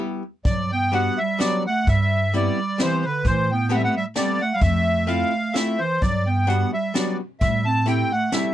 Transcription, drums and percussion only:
0.45 kick, closed hi-hat
0.93 closed hi-hat
1.40 snare, closed hi-hat
1.87 kick, closed hi-hat
2.35 closed hi-hat
2.80 snare, closed hi-hat
3.25 kick, closed hi-hat
3.70 closed hi-hat
4.16 snare, closed hi-hat
4.61 kick, closed hi-hat
5.08 closed hi-hat
5.56 snare, closed hi-hat
6.02 kick, closed hi-hat
6.50 closed hi-hat
6.95 snare, closed hi-hat
7.41 kick, closed hi-hat
7.87 closed hi-hat
8.32 snare, closed hi-hat

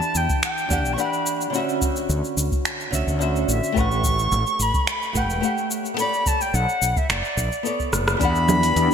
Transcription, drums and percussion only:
0.02 cabasa
0.15 cabasa
0.30 kick, cabasa
0.43 finger snap, cabasa
0.58 cabasa
0.71 kick, cabasa
0.85 cabasa
0.98 cabasa
1.13 cabasa
1.26 cabasa
1.41 cabasa
1.54 cabasa
1.69 cabasa
1.82 kick, cabasa
1.96 cabasa
2.10 cabasa
2.24 cabasa
2.38 cabasa
2.52 kick, cabasa
2.65 finger snap, cabasa
2.80 cabasa
2.93 kick, cabasa
3.08 cabasa
3.21 cabasa
3.36 cabasa
3.49 cabasa
3.64 cabasa
3.76 kick, cabasa
3.91 cabasa
4.04 kick, cabasa
4.19 cabasa
4.32 cabasa
4.47 cabasa
4.60 cabasa
4.74 kick, cabasa
4.87 finger snap, cabasa
5.02 cabasa
5.15 kick, cabasa
5.30 cabasa
5.43 cabasa
5.58 cabasa
5.71 cabasa
5.86 cabasa
5.99 cabasa
6.14 cabasa
6.26 kick, cabasa
6.41 cabasa
6.54 cabasa
6.69 cabasa
6.82 cabasa
6.96 kick, cabasa
7.10 finger snap, cabasa
7.25 cabasa
7.37 kick, cabasa
7.52 cabasa
7.65 cabasa
7.80 kick, cabasa
7.93 cross-stick, cabasa
8.08 cross-stick, cabasa
8.21 kick, open hi-hat, cabasa
8.35 cabasa
8.49 low conga, cabasa
8.63 open hi-hat, cabasa
8.76 open hi-hat, cabasa

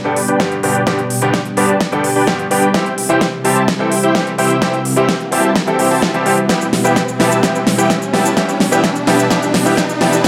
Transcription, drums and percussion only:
0.16 open hi-hat
0.28 closed hi-hat
0.40 kick, snare, closed hi-hat
0.52 closed hi-hat
0.63 open hi-hat
0.75 closed hi-hat
0.87 kick, snare, closed hi-hat
0.99 closed hi-hat
1.10 open hi-hat
1.22 closed hi-hat
1.34 kick, snare, closed hi-hat
1.45 closed hi-hat
1.57 open hi-hat
1.69 closed hi-hat
1.81 kick, snare, closed hi-hat
1.92 closed hi-hat
2.04 open hi-hat
2.16 open hi-hat
2.27 kick, snare, closed hi-hat
2.39 closed hi-hat
2.51 open hi-hat
2.63 closed hi-hat
2.74 kick, snare, closed hi-hat
2.86 closed hi-hat
2.98 open hi-hat
3.10 closed hi-hat
3.21 kick, snare, closed hi-hat
3.45 open hi-hat
3.56 closed hi-hat
3.68 kick, snare, closed hi-hat
3.92 open hi-hat
4.03 closed hi-hat
4.15 kick, snare, closed hi-hat
4.27 closed hi-hat
4.39 open hi-hat
4.50 closed hi-hat
4.62 kick, snare, closed hi-hat
4.74 closed hi-hat
4.85 open hi-hat
4.97 closed hi-hat
5.09 kick, snare, closed hi-hat
5.20 closed hi-hat
5.32 open hi-hat
5.44 closed hi-hat
5.56 kick, snare, closed hi-hat
5.67 closed hi-hat
5.79 open hi-hat
5.91 open hi-hat
6.02 kick, snare
6.14 closed hi-hat
6.26 open hi-hat
6.38 closed hi-hat
6.49 kick, snare, closed hi-hat, cabasa
6.61 closed hi-hat, cabasa
6.73 snare, open hi-hat
6.85 closed hi-hat, cabasa
6.96 kick, snare, closed hi-hat, cabasa
7.08 cabasa
7.20 snare, open hi-hat
7.32 closed hi-hat, cabasa
7.43 kick, snare, closed hi-hat, cabasa
7.55 cabasa
7.67 snare, open hi-hat
7.79 closed hi-hat, cabasa
7.90 kick, snare, closed hi-hat, cabasa
8.02 closed hi-hat, cabasa
8.14 snare, open hi-hat
8.25 closed hi-hat, cabasa
8.37 kick, snare, closed hi-hat, cabasa
8.49 closed hi-hat, cabasa
8.60 snare, open hi-hat
8.72 closed hi-hat, cabasa
8.84 kick, snare, closed hi-hat, cabasa
8.96 closed hi-hat, cabasa
9.07 snare, open hi-hat
9.19 closed hi-hat, cabasa
9.31 kick, snare, closed hi-hat, cabasa
9.42 closed hi-hat, cabasa
9.54 snare, open hi-hat
9.66 open hi-hat, cabasa
9.77 kick, snare, closed hi-hat, cabasa
9.89 closed hi-hat, cabasa
10.01 snare, open hi-hat
10.13 closed hi-hat, cabasa
10.24 kick

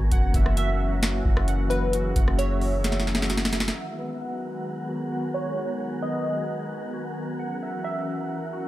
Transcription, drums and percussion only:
0.12 kick, closed hi-hat
0.34 kick, closed hi-hat
0.46 cross-stick
0.57 closed hi-hat
1.03 snare, closed hi-hat
1.25 kick
1.37 cross-stick
1.48 closed hi-hat
1.71 closed hi-hat
1.93 closed hi-hat
2.16 kick, closed hi-hat
2.28 cross-stick
2.39 closed hi-hat
2.61 open hi-hat
2.84 snare, closed hi-hat
2.92 snare
3.00 snare
3.07 snare
3.15 snare
3.22 snare
3.30 snare, closed hi-hat
3.37 snare
3.45 snare
3.53 snare, closed hi-hat
3.60 snare
3.68 snare

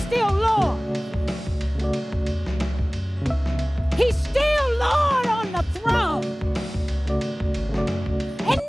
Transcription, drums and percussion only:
0.15 snare
0.29 kick, ride
0.48 ride
0.62 kick, ride
0.95 ride
1.14 kick
1.28 snare, open hi-hat
1.47 kick
1.61 ride
1.79 ride
1.93 ride
2.13 kick
2.26 ride
2.46 snare
2.60 snare, ride
2.79 kick
2.93 ride
3.26 kick, ride
3.46 snare
3.59 ride
3.78 kick
3.92 snare, ride
4.11 kick
4.25 ride
4.58 ride
4.91 ride
5.11 snare
5.24 snare, ride
5.43 snare
5.57 kick, ride
5.76 ride
5.89 kick, ride
6.22 ride
6.41 kick
6.55 snare, open hi-hat
6.74 kick
6.88 ride
7.07 ride
7.21 ride
7.40 kick
7.54 ride
7.74 snare
7.87 snare, ride
8.06 kick
8.20 ride
8.39 snare, ride
8.53 kick, ride

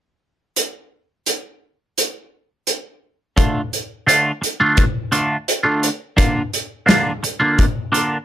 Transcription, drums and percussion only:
0.56 closed hi-hat
1.26 closed hi-hat
1.98 closed hi-hat
2.67 closed hi-hat
3.37 kick, closed hi-hat
3.73 closed hi-hat
4.08 closed hi-hat
4.43 closed hi-hat
4.77 kick, closed hi-hat
5.12 closed hi-hat
5.48 closed hi-hat
5.83 closed hi-hat
6.18 kick, closed hi-hat
6.53 closed hi-hat
6.88 snare, closed hi-hat
7.24 closed hi-hat
7.58 kick, closed hi-hat
7.94 closed hi-hat

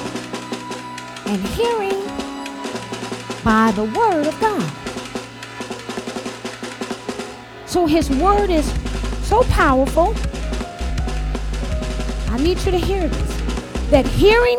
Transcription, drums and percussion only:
0.05 snare, ride
0.15 snare
0.24 ride
0.33 snare
0.42 ride
0.52 snare
0.60 ride
0.70 snare
0.79 ride
0.98 ride
1.08 ride
1.16 ride
1.26 snare
1.34 ride
1.45 snare
1.53 ride
1.63 snare
1.71 ride
1.90 snare, ride
1.99 snare
2.09 ride
2.19 snare
2.28 ride
2.46 ride
2.64 snare, ride
2.74 snare
2.82 ride
2.92 snare
3.02 snare, ride
3.11 snare
3.20 ride
3.30 snare
3.38 ride
3.48 snare
3.58 ride
3.66 snare
3.76 ride
3.95 ride
4.03 ride
4.12 ride
4.22 snare
4.31 ride
4.41 snare
4.50 ride
4.59 snare
4.68 ride
4.86 snare, ride
4.96 snare
5.05 ride
5.15 snare
5.24 ride
5.42 ride
5.60 snare, ride
5.70 snare
5.79 ride
5.89 snare
5.97 snare, ride
6.07 snare, ride
6.16 snare, ride
6.25 snare, ride
6.35 ride
6.44 snare
6.53 ride
6.62 snare
6.71 ride
6.81 snare
6.90 snare, ride
7.00 ride
7.09 snare, ride
7.19 snare, ride
8.02 kick, crash, ride
8.11 snare
8.19 ride
8.38 snare, ride
8.56 snare, ride
8.67 snare
8.75 kick, ride
8.85 snare
8.94 snare, ride
9.03 snare
9.12 snare, ride
9.23 snare
9.31 kick, ride
9.40 snare
9.50 kick, ride
9.59 snare
9.69 kick, ride
9.87 snare, ride
9.96 ride
10.06 ride
10.15 snare
10.23 kick, ride
10.33 snare
10.43 ride
10.52 snare
10.61 snare, ride
10.79 snare, ride
10.98 kick, ride
11.07 snare
11.17 ride
11.35 snare, ride
11.53 snare, ride
11.63 snare
11.72 kick, ride
11.81 snare
11.90 snare, ride
11.99 snare
12.08 snare, ride
12.18 snare
12.27 kick, ride
12.37 snare
12.45 kick, ride
12.56 snare
12.64 kick, ride
12.83 snare, ride
12.92 ride
13.01 ride
13.12 snare
13.20 kick, ride
13.29 snare
13.39 ride
13.48 snare
13.57 snare, ride
13.75 snare, ride
13.94 kick, ride
14.05 snare
14.13 ride
14.31 snare, ride

